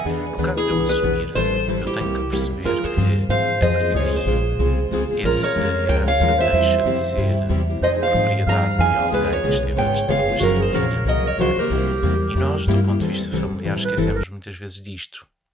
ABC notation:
X:1
M:4/4
L:1/8
Q:"Swing" 1/4=185
K:Ephr
V:1 name="Steel-string acoustic guitar"
z3 ^G2 B2 z | c2 z G3 z2 | [K:Fm] B c2 z f2 e2 | d c4 z3 |
B d3 g f2 =e- | =e4- e z3 | e f2 z b2 a2 | _c d2 z g2 f2 |
B c d2 e d c B- | B6- B z | [K:Am] z8 |]
V:2 name="Clarinet"
z3 E2 ^G2 z | A2 z E3 z2 | [K:Fm] F A2 z c2 c2 | A A4 z3 |
F B3 d d2 c- | c4- c z3 | c c2 z f2 f2 | A A2 z d2 d2 |
_G A B2 B B G =G- | G6- G z | [K:Am] z4 z B A _B |]
V:3 name="Steel-string acoustic guitar"
[E,B,D^G] z [E,B,DG] z [E,B,DG] z [E,B,DG] z | [E,G,CEA] z [E,G,CEA] z [C,G,_B,EG] z [C,G,B,EG] z | [K:Fm] [F,CFA] z [F,CFA] z [F,CFA] z [F,CFA] [CFA] | [D,A,CFA] z [D,A,CFA] z [D,A,CFA] z [D,A,CFA] [CFA] |
[F,A,DFB] z [F,A,DFB] z [F,A,DFB] z [F,A,DFB] [DFB] | [C,G,C=EG] z [C,G,CEG] z [C,G,CEG] z [C,G,CEG] [CEG] | [F,CEA] z [F,CEA] z [F,CEA] z [F,CEA] [CEA] | [D,A,_CFA] z [D,A,CFA] z [D,A,CFA] z [D,A,CFA] [CFA] |
[D,F,B,D_G] z [D,F,B,DG] z [D,F,B,DG] z [D,F,B,DG] [B,DG] | [C,G,B,=EG] z [C,G,B,EG] z [C,G,B,EG] z [C,G,B,EG] [B,EG] | [K:Am] [E,G,CEA] z [E,G,CEA] z [E,G,CEA] z [E,G,CEA] z |]
V:4 name="Steel-string acoustic guitar"
[E,B,D^GB] z [E,B,DGB] z [E,B,DGB] z [E,B,DGB] z | [E,G,CEA] z [E,G,CEA] z [C,G,_B,EG] z [C,G,B,EG] z | [K:Fm] [F,CFA] z [F,CFA] z [F,CFA] z [F,CFA] z | [D,A,CFA] z [D,A,CFA] z [D,A,CFA] z [D,A,CFA] z |
[F,A,DFB] z [F,A,DFB] z [F,A,DFB] z [F,A,DFB] z | [C,G,C=EG] z [C,G,CEG] z [C,G,CEG] z [C,G,CEG] z | [F,CEA] z [F,CEA] z [F,CEA] z [F,CEA] z | [D,A,_CFA] z [D,A,CFA] z [D,A,CFA] z [D,A,CFA] z |
[_G,DFB] z [G,DFB] z [G,DFB] z [G,DFB] z | [C,G,B,=EG] z [C,G,B,EG] z [C,G,B,EG] z [C,G,B,EG] z | [K:Am] [E,G,CEA] z [E,G,CEA] z [E,G,CEA] z [E,G,CEA] z |]
V:5 name="Upright bass" clef=bass
E,,2 D,,2 C,,2 B,,,2 | A,,,4 C,,4 | [K:Fm] F,, z G,,2 A,,2 F,,2 | D,,2 B,,,2 C,,2 D,, z |
B,,, z F,,2 D,,2 E,,2 | =E,,2 F,,2 G,,2 E,,2 | F,,2 A,,2 G,,2 F,, z | D,,2 _C,,2 A,,,2 F,,,2 |
_G,,,2 B,,,2 C,,2 D,, z | C,,2 =E,,2 F,,2 G,,2 | [K:Am] E,,2 C,, z A,,,2 G,,,2 |]